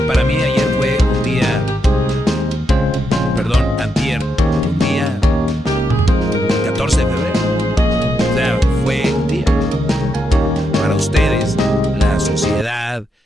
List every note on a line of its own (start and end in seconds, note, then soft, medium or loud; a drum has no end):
0.00 0.14 D#4 medium
0.00 0.14 G4 medium
0.00 0.11 A#4 loud
0.14 0.51 C2 loud
0.14 0.41 A#3 medium
0.14 0.41 C4 medium
0.14 0.42 D#4 medium
0.14 0.96 D#4 loud
0.14 0.42 G4 medium
0.14 0.96 G4 loud
0.14 1.00 C5 loud
0.14 0.42 C5 loud
0.14 kick loud
0.14 ride bell medium
0.39 snare soft
0.39 ride bell medium
0.56 0.93 B1 medium
0.56 0.84 A#3 medium
0.56 0.84 C4 medium
0.56 0.84 D#4 medium
0.56 0.84 G4 medium
0.56 0.84 C5 medium
0.56 snare loud
0.56 ride bell medium
0.82 ride bell medium
0.98 1.21 C2 loud
0.98 1.62 C3 medium
0.98 1.26 G#3 medium
0.98 1.26 C4 medium
0.98 1.26 D#4 medium
0.98 1.81 D#4 medium
0.98 1.26 G4 medium
0.98 1.24 G#4 loud
0.98 1.26 C5 loud
0.98 kick loud
0.98 ride bell medium
1.13 snare soft
1.24 1.39 A#1 loud
1.24 1.41 G#4 loud
1.24 ride bell medium
1.41 1.78 G#1 loud
1.41 1.68 G#3 medium
1.41 1.68 C4 medium
1.41 1.69 D#4 medium
1.41 1.69 G4 medium
1.41 1.65 G4 medium
1.41 1.69 A#4 medium
1.41 snare loud
1.41 ride bell medium
1.67 1.75 G4 medium
1.67 ride bell medium
1.84 2.20 C2 loud
1.84 2.11 G#3 medium
1.84 2.11 C4 medium
1.84 2.11 D#4 medium
1.84 2.66 D#4 medium
1.84 2.11 G4 medium
1.84 2.48 G#4 loud
1.84 2.11 C5 medium
1.84 kick loud
1.84 ride bell medium
2.09 snare soft
2.09 ride bell medium
2.26 2.63 D#2 medium
2.26 2.53 G#3 medium
2.26 2.53 C4 medium
2.26 2.54 D#4 medium
2.26 2.54 G4 medium
2.26 2.54 C5 medium
2.26 snare loud
2.26 ride bell medium
2.51 ride bell medium
2.69 2.90 C#2 loud
2.69 3.32 C#3 medium
2.69 2.96 G#3 loud
2.69 2.96 C4 loud
2.69 2.96 C#4 medium
2.69 2.96 F4 loud
2.69 2.96 C5 loud
2.69 kick loud
2.69 ride bell medium
2.94 3.09 C2 medium
2.94 ride bell medium
3.11 3.47 A#1 loud
3.11 3.38 G#3 medium
3.11 3.38 C4 medium
3.11 3.38 C#4 medium
3.11 3.38 F4 medium
3.11 3.39 C5 loud
3.11 snare loud
3.11 ride bell medium
3.37 ride bell medium
3.53 3.90 G#1 loud
3.53 3.80 G#3 loud
3.53 3.80 C4 medium
3.53 3.81 C#4 medium
3.53 3.81 F4 medium
3.53 3.81 D#5 loud
3.53 kick loud
3.53 ride bell medium
3.79 snare soft
3.79 ride bell medium
3.96 4.32 D2 loud
3.96 4.20 F5 medium
3.96 4.20 G#5 medium
3.96 snare loud
3.96 ride bell medium
4.20 4.62 G#4 medium
4.20 4.61 C5 medium
4.20 ride bell medium
4.38 4.59 D#2 loud
4.38 5.02 D#3 medium
4.38 4.65 A#3 loud
4.38 4.65 C#4 medium
4.38 4.65 D#4 medium
4.38 4.66 G4 loud
4.38 4.66 C#5 loud
4.38 kick loud
4.38 ride bell medium
4.51 snare soft
4.63 4.78 F2 loud
4.63 ride bell medium
4.80 5.17 G2 loud
4.80 5.07 A#3 medium
4.80 5.07 C#4 medium
4.80 5.08 D#4 medium
4.80 5.08 G4 medium
4.80 5.08 C#5 loud
4.80 snare loud
4.80 ride bell medium
5.06 ride bell medium
5.22 5.59 D#2 loud
5.22 5.49 A#3 medium
5.22 5.50 C#4 medium
5.22 5.50 D#4 medium
5.22 5.50 G4 medium
5.22 5.50 C#5 loud
5.22 kick loud
5.22 ride bell medium
5.48 snare soft
5.48 ride bell medium
5.65 6.02 C#2 loud
5.65 5.92 A#3 medium
5.65 5.92 C#4 medium
5.65 5.92 D#4 medium
5.65 5.93 G4 medium
5.65 5.89 G4 medium
5.65 5.93 A#4 medium
5.65 snare medium
5.90 6.08 G#4 medium
5.90 mid tom loud
5.99 floor tom loud
6.07 6.29 F2 loud
6.07 7.74 F3 medium
6.07 6.34 G#3 medium
6.07 7.74 G#3 medium
6.07 6.34 C4 medium
6.07 7.74 C4 medium
6.07 6.32 D#4 medium
6.07 6.35 D#4 medium
6.07 7.74 D#4 medium
6.07 6.35 F4 medium
6.07 6.14 G4 medium
6.07 6.33 A#4 loud
6.07 6.35 C5 medium
6.07 kick loud
6.07 ride bell medium
6.14 7.76 G#4 medium
6.21 snare soft
6.32 6.48 G2 medium
6.32 6.92 D#4 medium
6.32 6.89 A#4 loud
6.32 ride bell medium
6.49 6.86 G#2 medium
6.49 6.77 G#3 medium
6.49 6.77 C4 medium
6.49 6.77 D#4 medium
6.49 6.77 F4 medium
6.49 6.77 C5 medium
6.49 snare loud
6.49 ride bell medium
6.75 ride bell medium
6.92 7.29 F2 loud
6.92 7.19 G#3 medium
6.92 7.19 C4 medium
6.92 7.19 D#4 medium
6.92 7.74 D#4 medium
6.92 7.19 F4 medium
6.92 7.74 G#4 medium
6.92 7.77 C5 loud
6.92 7.19 C5 medium
6.92 kick loud
6.92 ride bell medium
7.17 snare soft
7.17 ride bell medium
7.35 7.71 A1 medium
7.35 7.62 G#3 medium
7.35 7.62 C4 medium
7.35 7.62 D#4 medium
7.35 7.62 F4 medium
7.35 7.62 C5 medium
7.35 snare loud
7.35 ride bell medium
7.59 ride bell medium
7.77 7.98 A#1 loud
7.77 8.41 A#2 medium
7.77 9.43 F3 medium
7.77 9.43 G#3 medium
7.77 8.04 A#3 medium
7.77 9.43 A#3 medium
7.77 9.43 C#4 medium
7.77 8.04 C#4 medium
7.77 8.04 F4 medium
7.77 9.43 G#4 medium
7.77 8.20 G#4 medium
7.77 8.04 G#4 medium
7.77 8.05 C#5 medium
7.77 8.17 D#5 loud
7.77 kick loud
7.77 ride bell medium
7.90 snare soft
8.02 8.17 C2 medium
8.02 ride bell medium
8.19 8.56 A#1 loud
8.19 8.46 A#3 medium
8.19 8.46 C#4 medium
8.19 8.47 F4 medium
8.19 8.62 F4 medium
8.19 8.47 G#4 medium
8.19 9.01 G#4 medium
8.19 8.62 C5 loud
8.19 8.47 C5 medium
8.19 snare loud
8.19 ride bell medium
8.45 ride bell medium
8.62 8.98 C2 loud
8.62 8.89 A#3 medium
8.62 8.89 C#4 medium
8.62 9.44 C#4 medium
8.62 8.89 F4 medium
8.62 9.44 F4 medium
8.62 8.89 G#4 medium
8.62 9.30 A#4 loud
8.62 8.89 C#5 medium
8.62 kick loud
8.62 ride bell medium
8.86 snare soft
8.86 ride bell medium
9.04 9.41 D2 medium
9.04 9.31 A#3 medium
9.04 9.31 C#4 medium
9.04 9.31 F4 medium
9.04 9.32 G#4 medium
9.04 9.32 A#4 medium
9.04 snare loud
9.04 ride bell medium
9.29 ride bell medium
9.46 9.68 D#2 loud
9.46 10.10 D#3 medium
9.46 10.30 D#3 medium
9.46 10.30 G#3 medium
9.46 9.73 A#3 loud
9.46 10.30 A#3 medium
9.46 9.73 C#4 medium
9.46 10.30 C#4 medium
9.46 9.74 D#4 medium
9.46 9.74 G#4 medium
9.46 9.71 G#4 loud
9.46 9.74 C#5 loud
9.46 kick loud
9.46 ride bell medium
9.60 snare soft
9.71 9.87 C#2 medium
9.71 9.89 A#4 medium
9.71 9.89 D#5 medium
9.71 ride bell medium
9.89 10.11 C2 loud
9.89 10.13 G#4 medium
9.89 10.13 C#5 medium
9.89 10.13 G5 medium
9.89 10.13 A#5 medium
9.89 snare loud
9.89 ride bell medium
10.14 10.30 C#2 medium
10.14 10.55 F4 medium
10.14 10.55 A#4 medium
10.14 10.55 F5 medium
10.14 10.54 G#5 medium
10.14 ride bell medium
10.31 10.68 D#2 loud
10.31 11.15 D#3 medium
10.31 10.95 D#3 medium
10.31 11.15 G3 medium
10.31 10.58 A#3 loud
10.31 11.15 A#3 medium
10.31 10.58 C#4 medium
10.31 11.15 C#4 medium
10.31 10.58 D#4 medium
10.31 10.56 G4 medium
10.31 10.59 G4 medium
10.31 10.59 C#5 loud
10.31 kick loud
10.31 ride bell medium
10.56 10.73 G4 medium
10.56 10.73 C5 medium
10.56 snare soft
10.56 ride bell medium
10.73 11.10 G1 medium
10.73 11.00 A#3 medium
10.73 11.01 C#4 medium
10.73 11.01 D#4 medium
10.73 11.01 G4 medium
10.73 10.98 G4 medium
10.73 10.97 C#5 medium
10.73 11.01 C#5 loud
10.73 snare loud
10.73 ride bell medium
10.99 11.39 F4 medium
10.99 11.39 A#4 medium
10.99 ride bell medium
11.15 11.38 G#1 loud
11.15 11.79 G#2 medium
11.15 12.61 D#3 medium
11.15 12.61 G3 medium
11.15 11.43 G#3 loud
11.15 12.61 G#3 medium
11.15 11.43 C4 medium
11.15 12.61 C4 medium
11.15 11.43 D#4 medium
11.15 11.22 F#4 medium
11.15 11.43 G4 medium
11.15 11.43 C5 loud
11.15 kick loud
11.15 ride bell medium
11.22 12.61 G4 medium
11.41 11.57 A#1 medium
11.41 ride bell medium
11.58 11.95 C2 medium
11.58 11.85 G#3 loud
11.58 11.85 C4 medium
11.58 11.86 D#4 medium
11.58 11.86 G4 medium
11.58 11.86 D#5 loud
11.58 snare loud
11.58 ride bell medium
11.84 ride bell medium
12.00 12.37 D#2 loud
12.00 12.27 G#3 loud
12.00 12.28 C4 medium
12.00 12.25 C4 medium
12.00 12.28 D#4 medium
12.00 12.28 G4 medium
12.00 12.25 G#4 medium
12.00 12.28 C5 loud
12.00 kick loud
12.00 ride bell medium
12.25 12.43 A#4 medium
12.25 snare soft
12.25 ride bell medium
12.42 12.61 E1 medium
12.42 12.61 G#3 medium
12.42 12.61 C4 medium
12.42 12.61 D#4 medium
12.42 12.61 G4 medium
12.42 12.61 C5 medium
12.42 12.61 D#5 medium
12.42 snare medium